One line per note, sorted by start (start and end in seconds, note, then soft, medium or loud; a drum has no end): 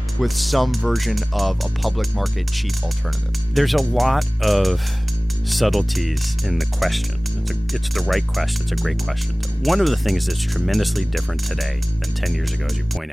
0.00 6.80 A1 medium
0.09 closed hi-hat soft
0.30 closed hi-hat medium
0.52 closed hi-hat medium
0.74 closed hi-hat medium
0.96 closed hi-hat soft
1.00 closed hi-hat medium
1.03 closed hi-hat medium
1.17 closed hi-hat medium
1.39 closed hi-hat medium
1.61 closed hi-hat medium
1.82 closed hi-hat soft
2.04 closed hi-hat medium
2.26 closed hi-hat soft
2.48 closed hi-hat medium
2.69 closed hi-hat soft
2.74 closed hi-hat medium
2.77 closed hi-hat medium
2.91 closed hi-hat medium
3.13 closed hi-hat soft
3.35 closed hi-hat medium
3.56 closed hi-hat soft
3.78 closed hi-hat medium
4.00 closed hi-hat soft
4.21 closed hi-hat medium
4.43 closed hi-hat soft
4.47 closed hi-hat medium
4.50 closed hi-hat medium
4.65 closed hi-hat medium
4.87 closed hi-hat soft
5.08 closed hi-hat medium
5.30 closed hi-hat soft
5.52 closed hi-hat medium
5.73 closed hi-hat soft
5.95 closed hi-hat medium
6.17 closed hi-hat soft
6.21 closed hi-hat medium
6.24 closed hi-hat medium
6.39 closed hi-hat medium
6.61 closed hi-hat soft
6.73 closed hi-hat soft
6.82 12.97 A1 medium
6.82 closed hi-hat medium
7.04 closed hi-hat soft
7.26 closed hi-hat medium
7.48 closed hi-hat soft
7.69 closed hi-hat medium
7.91 closed hi-hat soft
7.95 closed hi-hat medium
7.98 closed hi-hat medium
8.13 closed hi-hat medium
8.34 closed hi-hat soft
8.56 closed hi-hat medium
8.78 closed hi-hat soft
8.99 closed hi-hat medium
9.21 closed hi-hat soft
9.43 closed hi-hat medium
9.65 closed hi-hat soft
9.69 closed hi-hat medium
9.72 closed hi-hat medium
9.87 closed hi-hat medium
10.08 closed hi-hat soft
10.30 closed hi-hat medium
10.52 closed hi-hat soft
10.74 closed hi-hat medium
10.96 closed hi-hat soft
11.17 closed hi-hat medium
11.39 closed hi-hat soft
11.43 closed hi-hat medium
11.46 closed hi-hat medium
11.61 closed hi-hat medium
11.82 closed hi-hat soft
12.04 closed hi-hat medium
12.26 closed hi-hat soft
12.47 closed hi-hat medium
12.69 closed hi-hat medium
12.91 closed hi-hat medium